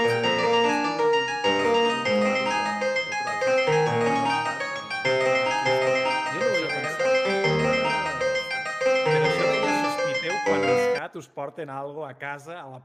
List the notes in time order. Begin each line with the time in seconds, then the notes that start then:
0.04 A#2
0.10 G5
0.24 F2 A#5
0.39 D5
0.43 A#3
0.53 A#5
0.64 D4
0.69 G#5
0.84 D5
0.99 A#4
1.13 A#5
1.28 G#5
1.44 G2 A#5
1.59 D#5
1.65 A#3
1.74 A#5
1.85 D#4
1.90 D#5
2.05 G#2 C6
2.21 D#5
2.26 C4
2.35 C6
2.46 D#4
2.51 G#5
2.66 D#5
2.81 C5
2.96 C6
3.12 G#5
3.27 D#5
3.41 C5
3.47 C4
3.58 C6
3.67 D#3
3.72 G#5
3.86 A#2 C#6
4.01 D#5
4.06 C#4
4.16 C#6
4.25 D#4
4.30 G5
4.46 D#5
4.60 C#5
4.76 C#6
4.91 G5
5.05 C3 C6
5.21 D#5
5.26 C4
5.35 C6
5.46 D#4
5.51 G#5
5.66 C3 C6
5.82 D#5
5.87 C4
5.95 C6
6.05 D#4
6.10 G5
6.26 D#5
6.41 C5
6.54 C6
6.69 G5
6.84 D#5
7.00 C5
7.05 C4
7.15 C6
7.25 G3
7.30 G5
7.44 D#2 C6
7.59 D#5
7.64 C4
7.73 C6
7.85 D#4
7.90 G5
8.06 D#5
8.21 C5
8.35 C6
8.51 G5
8.66 D#5
8.81 C5
8.86 C4
8.95 C6
9.06 D#3
9.11 G5
9.24 F2 C6
9.39 D5
9.43 C4
9.53 C6
9.63 D4
9.68 G#5
9.84 D5
9.98 C5
10.15 C6
10.30 G#5
10.46 G2 B5
10.63 F5
10.68 B3
10.78 B5
10.95 G5